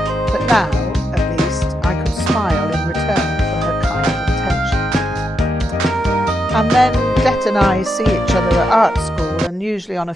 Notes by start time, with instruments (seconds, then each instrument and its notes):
Already playing: fingered electric bass G#1, tonewheel organ G#3 C4 D#4, grand piano C4 D#4 G#4 C5 D#5
0.06 melodica C5, glockenspiel C6, closed hi-hat
0.27 melodica C5, glockenspiel C6, kick, closed hi-hat, tambourine
0.38 fingered electric bass G#1, grand piano C4 D#4 G#4 C5 D5, snare
0.49 snare, clap, closed hi-hat, tambourine
0.72 fingered electric bass A#1, grand piano C4 D#4 G#4 C5 D#5, kick, closed hi-hat, tambourine
0.95 fingered electric bass C2, kick, closed hi-hat, tambourine
1.17 fingered electric bass G#1, grand piano C4 D#4 G#4 C5 D#5, kick, snare, closed hi-hat, tambourine
1.39 fingered electric bass C#2, grand piano C4 D#4 G#4 C5 D#5, snare, clap, closed hi-hat, tambourine
1.61 fingered electric bass D2, kick, closed hi-hat, tambourine
1.83 fingered electric bass D#2, tonewheel organ G3 A#3, grand piano A#3 D#4 G4 A#4 D#5, kick, closed hi-hat, tambourine
2.06 kick, closed hi-hat, tambourine
2.16 fingered electric bass F2, grand piano A#3 D#4 G4 A#4 D#5, snare
2.27 melodica D#5, glockenspiel D#6, snare, clap, closed hi-hat, tambourine
2.50 fingered electric bass G2, horn section G3 D#4 A#4, grand piano A#3 D#4 G4 A#4 D#5, kick, closed hi-hat, tambourine
2.72 fingered electric bass D#2, melodica G5, glockenspiel G6, closed hi-hat, tambourine
2.94 fingered electric bass D2, grand piano A#3 D#4 G4 A#4 D#5, melodica G5, glockenspiel G6, snare, closed hi-hat, tambourine
3.15 fingered electric bass D#2, grand piano A#3 D#4 G4 A#4 D#5, snare, clap, closed hi-hat, tambourine
3.38 fingered electric bass G#1, tonewheel organ G#3 C4, grand piano C4 D#4 G#4 C5 D#5, kick, open hi-hat, tambourine
3.61 melodica D#5, glockenspiel D#6, closed hi-hat
3.83 melodica F5, glockenspiel F6, kick, closed hi-hat, tambourine
3.94 fingered electric bass G#1, grand piano C4 D#4 G#4 C5 F5
4.04 melodica G5, glockenspiel G6, snare, clap, closed hi-hat, tambourine
4.27 fingered electric bass A#1, grand piano C4 D#4 G#4 C5 D#5, kick, closed hi-hat, tambourine
4.50 fingered electric bass C2, melodica F5, glockenspiel F6, kick, closed hi-hat, tambourine
4.72 fingered electric bass G#1, grand piano C4 D#4 G#4 C5 D#5, melodica G5, glockenspiel G6, kick, closed hi-hat, tambourine
4.92 fingered electric bass G1, grand piano C4 D#4 G#4 C5 D#5, melodica G#5, glockenspiel G#6, snare, clap, closed hi-hat, tambourine
5.15 fingered electric bass G#1, closed hi-hat, tambourine
5.38 fingered electric bass D#2, tonewheel organ G3 A#3, grand piano A#3 D#4 G4 A#4 D#5, kick, closed hi-hat
5.60 kick, closed hi-hat, tambourine
5.71 fingered electric bass F2, grand piano A#3 D#4 G4 A#4 D#5
5.81 melodica A#4, glockenspiel A#5, snare, clap, closed hi-hat, tambourine
6.04 fingered electric bass G2, horn section G3 D#4 A#4, grand piano A#3 D#4 G4 A#4 D#5, kick, closed hi-hat, tambourine
6.27 fingered electric bass F2, melodica D#5, glockenspiel D#6, closed hi-hat, tambourine
6.49 fingered electric bass D#2, grand piano A#3 D#4 G4 A#4 D#5, melodica D#5, glockenspiel D#6, snare, closed hi-hat
6.70 fingered electric bass G1, grand piano A#3 D#4 G4 A#4 D#5, snare, clap, closed hi-hat, tambourine
6.93 fingered electric bass G#1, tonewheel organ G#3 C4, grand piano C4 D#4 G#4 C5 D#5, melodica C5, glockenspiel C6, kick, closed hi-hat, tambourine
7.15 fingered electric bass G#1, grand piano C4 D#4 G#4 C5 D#5, kick, snare, crash
7.61 fingered electric bass G#1, grand piano C4 D#4 G#4 C5 D#5, melodica C5, kick, snare
7.86 melodica D5
8.05 fingered electric bass A#1, tonewheel organ F3 A#3 D4, grand piano A#3 D4 F4 A#4 D5, kick, snare
8.28 fingered electric bass A#1, grand piano A#3 D4 F4 A#4 D5, melodica A#4, kick, snare
8.50 fingered electric bass A#1, grand piano A#3 D4 F4 A#4, kick, snare, crash
8.95 fingered electric bass D#2, grand piano D#4 F4 G4 A#4, melodica D#5, kick, closed hi-hat
9.18 grand piano D#4 F4 G4 C5, kick, closed hi-hat, tambourine
9.30 fingered electric bass F2
9.39 snare, clap, closed hi-hat, tambourine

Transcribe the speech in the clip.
but now, at least, I could smile in return for her kind intention. And then Det and I see each other at art school, and usually on a